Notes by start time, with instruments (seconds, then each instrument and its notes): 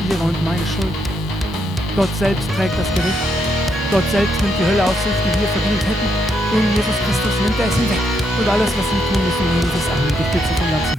0.10 picked electric bass G#1, distorted electric guitar G#2 D#3, snare, open hi-hat
0.34 picked electric bass G#1, distorted electric guitar G#2 D#3
0.47 distorted electric guitar G#2 D#3
0.58 picked electric bass G#1, distorted electric guitar G#2 D#3, open hi-hat
0.71 distorted electric guitar G#2 D#3
0.81 picked electric bass F#1, distorted electric guitar G#2 D#3, kick
0.94 distorted electric guitar G#2 D#3
1.05 picked electric bass G#1, distorted electric guitar G#2 D#3, kick, open hi-hat
1.29 picked electric bass G#1, distorted electric guitar G#2 D#3
1.41 distorted electric guitar G#2 D#3, kick
1.53 picked electric bass F#2, distorted electric guitar G#2 D#3, open hi-hat
1.77 picked electric bass G#1, distorted electric guitar G#2 D#3, kick
1.89 distorted electric guitar G#2 D#3
2.00 picked electric bass G#1, distorted electric guitar G#2 D#3, snare
2.25 picked electric bass G#1, distorted electric guitar G#2 D#3, high tom
2.37 distorted electric guitar G#2 D#3, high tom
2.49 picked electric bass G#1, distorted electric guitar G#2 D#3, lead electric guitar B4 D#5, mid tom
2.61 distorted electric guitar G#2 D#3
2.72 picked electric bass E1, distorted electric guitar G#2 D#3, floor tom
2.83 distorted electric guitar G#2 D#3, floor tom
2.96 picked electric bass D#1, distorted electric guitar D#2 A#2, lead electric guitar D#5 F#5, kick, crash
3.00 distorted electric guitar D#3
3.20 picked electric bass D#1, lead electric guitar A#4 D#5
3.44 picked electric bass D#1, crash
3.67 picked electric bass C#2, lead electric guitar A#4, kick
3.72 lead electric guitar C#5
3.92 picked electric bass D#1, crash
4.17 picked electric bass D#1, lead electric guitar A#4 C#5
4.39 picked electric bass D#1, lead electric guitar A#4 D#5, kick, crash
4.63 picked electric bass D#1, distorted electric guitar A#2 D#3, lead electric guitar B4 D#5
4.67 distorted electric guitar D#2
4.86 picked electric bass G#1, distorted electric guitar G#2 D#3 G#3, snare, crash
5.11 picked electric bass G#1
5.33 picked electric bass G#1, kick, crash
5.57 picked electric bass G#1
5.81 picked electric bass G#1, kick, crash
6.05 picked electric bass G#1
6.28 picked electric bass G#1, lead electric guitar G#4 B4, kick, crash
6.52 picked electric bass A#1, distorted electric guitar G#2 D#3 G#3, lead electric guitar A#4 C#5
6.75 picked electric bass B1, distorted electric guitar B2 F#3 B3, lead electric guitar B4, kick, crash
6.80 lead electric guitar D#5
7.00 picked electric bass B1, lead electric guitar F#4
7.04 lead electric guitar B4
7.24 picked electric bass B1, crash
7.47 picked electric bass G#1, lead electric guitar F#4 A#4, kick
7.72 picked electric bass B1, crash
7.96 picked electric bass B1, lead electric guitar F#4 A#4
8.19 picked electric bass B1, lead electric guitar F#4, kick, crash
8.24 lead electric guitar B4
8.42 picked electric bass B1, distorted electric guitar F#3 B3, lead electric guitar G#4
8.47 distorted electric guitar B2, lead electric guitar B4
8.67 picked electric bass E1, distorted electric guitar E2 B2 E3, snare, crash
8.91 picked electric bass E1
9.14 picked electric bass E1, kick, crash
9.39 picked electric bass E1
9.62 picked electric bass E1, kick, snare
9.75 snare
9.85 picked electric bass E1
9.97 high tom
10.09 picked electric bass E1, lead electric guitar B4, kick, mid tom
10.13 lead electric guitar E5
10.33 picked electric bass E1, distorted electric guitar B2 E3, lead electric guitar D#5, floor tom
10.37 distorted electric guitar E2, lead electric guitar F#5
10.45 floor tom
10.57 picked electric bass D#1, distorted electric guitar D#2 A#2, lead electric guitar D#5, kick, crash
10.61 distorted electric guitar D#3, lead electric guitar G#5
10.81 picked electric bass D#1, lead electric guitar D#5
10.85 lead electric guitar F#5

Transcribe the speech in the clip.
ihre und meine Schuld. Gott selbst trägt das Gericht. Gott selbst nimmt die Hölle auf sich, die wir verdient hätten. In Jesus Christus nimmt er es hinweg. Und alles, was Sie tun müssen, nehmen Sie es an. Und ich bitte Sie von ganzem